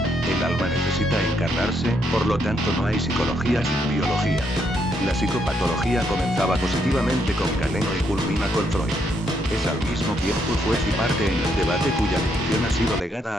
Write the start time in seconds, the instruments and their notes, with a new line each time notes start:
0.05 picked electric bass E1, overdriven electric guitar E2 B2, lead electric guitar D#5
0.22 picked electric bass E1, overdriven electric guitar E2 B2 E3
0.40 picked electric bass E1, overdriven electric guitar E2 B2
0.59 picked electric bass E1, overdriven electric guitar E2 B2, lead electric guitar C#5
0.76 picked electric bass F#1, overdriven electric guitar F#2 C#3 F#3
0.96 overdriven electric guitar F#2 C#3
1.12 picked electric bass A1, overdriven electric guitar A2 E3 A3
1.31 overdriven electric guitar A2 E3
1.49 picked electric bass E1, overdriven electric guitar E2 B2 E3
1.66 picked electric bass E1, overdriven electric guitar E2 B2
1.84 picked electric bass B1, overdriven electric guitar E2 B2
2.03 picked electric bass E1, overdriven electric guitar E2 B2 E3
2.22 picked electric bass E1, overdriven electric guitar E2 B2
2.40 picked electric bass E1, overdriven electric guitar E2 B2
2.58 picked electric bass E1, overdriven electric guitar E2 B2 E3
2.76 picked electric bass E1, overdriven electric guitar E2 B2
2.94 picked electric bass E1, overdriven electric guitar E2 B2
3.10 picked electric bass E1, overdriven electric guitar E2 B2 E3
3.30 picked electric bass E1, overdriven electric guitar E2 B2
3.48 picked electric bass D#2, overdriven electric guitar E2 B2
3.65 picked electric bass D2, overdriven electric guitar D3 A3 D4
3.83 overdriven electric guitar D3 A3
4.02 picked electric bass G#1, overdriven electric guitar G#2 D#3 G#3, lead electric guitar F#5
4.21 overdriven electric guitar G#2 D#3, lead electric guitar E5
4.38 picked electric bass B1, overdriven electric guitar B2 F#3 B3, lead electric guitar D#5, kick, open hi-hat
4.56 picked electric bass B1, overdriven electric guitar B2 F#3, lead electric guitar F#5, snare
4.66 kick
4.74 picked electric bass F#1, overdriven electric guitar B2 F#3, lead electric guitar A5, kick, open hi-hat
4.92 picked electric bass B1, overdriven electric guitar B2 F#3 B3, lead electric guitar G#5, snare
5.10 picked electric bass B1, overdriven electric guitar B2 F#3, kick, open hi-hat
5.28 picked electric bass B1, distorted electric guitar F#3, snare
5.32 overdriven electric guitar B2 F#3
5.47 picked electric bass B1, overdriven electric guitar B2 F#3 B3, kick, open hi-hat
5.65 picked electric bass B1, overdriven electric guitar B2 F#3, snare
5.83 picked electric bass B1, overdriven electric guitar B2 F#3, lead electric guitar F#5, kick, open hi-hat
6.01 picked electric bass B1, overdriven electric guitar B2 F#3 B3, lead electric guitar F#5, snare
6.11 kick
6.19 picked electric bass B1, overdriven electric guitar B2 F#3, kick, open hi-hat
6.37 picked electric bass B1, overdriven electric guitar B2 F#3, lead electric guitar F#5, snare
6.55 picked electric bass F#2, overdriven electric guitar B2 F#3 B3, lead electric guitar D#5, kick, open hi-hat
6.73 overdriven electric guitar B2 F#3, snare
6.91 picked electric bass B1, overdriven electric guitar B2 F#3, kick, open hi-hat
7.09 overdriven electric guitar B2 F#3, snare
7.26 picked electric bass A1, overdriven electric guitar A2 E3 A3, kick, open hi-hat
7.45 picked electric bass A1, overdriven electric guitar A2 E3, snare
7.55 kick
7.63 picked electric bass E1, overdriven electric guitar A2 E3, kick, open hi-hat
7.81 picked electric bass A1, overdriven electric guitar A2 E3 A3, snare
8.00 picked electric bass A1, overdriven electric guitar A2 E3, kick, open hi-hat
8.17 picked electric bass A1, overdriven electric guitar A2 E3, snare
8.36 picked electric bass A1, overdriven electric guitar A2 E3 A3, kick, open hi-hat
8.54 picked electric bass A1, overdriven electric guitar A2 E3, snare
8.72 picked electric bass A1, overdriven electric guitar A2 E3, kick, open hi-hat
8.91 picked electric bass A1, overdriven electric guitar A2 E3 A3, snare
9.00 kick
9.09 picked electric bass A1, overdriven electric guitar A2 E3, kick, open hi-hat
9.27 picked electric bass A1, overdriven electric guitar A2 E3, snare
9.45 picked electric bass E2, overdriven electric guitar A2 E3 A3, kick, open hi-hat
9.64 overdriven electric guitar A2 E3, snare
9.82 picked electric bass D#2, overdriven electric guitar A2 E3, kick, snare
10.00 overdriven electric guitar A2 E3, snare
10.18 picked electric bass E1, overdriven electric guitar E2 B2 E3, kick, crash
10.36 picked electric bass E1, overdriven electric guitar E2 B2 E3, snare
10.54 overdriven electric guitar E2 B2 E3, picked electric bass E2, kick, ride
10.72 picked electric bass E1, overdriven electric guitar E2 B2 E3, lead electric guitar D#5, snare
10.82 kick
10.90 picked electric bass B1, overdriven electric guitar E2 B2 E3, lead electric guitar C#5, kick, ride
11.09 picked electric bass E1, overdriven electric guitar E2 B2 E3, snare
11.27 picked electric bass C#2, overdriven electric guitar E2 B2 E3, lead electric guitar B4, kick, ride
11.45 picked electric bass E1, overdriven electric guitar E2 B2 E3, lead electric guitar G#5, snare
11.54 kick
11.63 picked electric bass E1, overdriven electric guitar E2 B2 E3, kick, ride
11.81 overdriven electric guitar E2 B2 E3, snare
11.99 picked electric bass E1, overdriven electric guitar E2 B2 E3, kick, ride
12.16 picked electric bass E1, overdriven electric guitar E2 B2 E3, snare
12.26 kick
12.34 picked electric bass E1, overdriven electric guitar E2 B2 E3, kick, ride
12.52 picked electric bass E1, overdriven electric guitar E2 B2 E3, snare
12.70 picked electric bass E1, overdriven electric guitar E2 B2 E3, kick, ride
12.87 overdriven electric guitar E2 B2 E3, lead electric guitar F#5, snare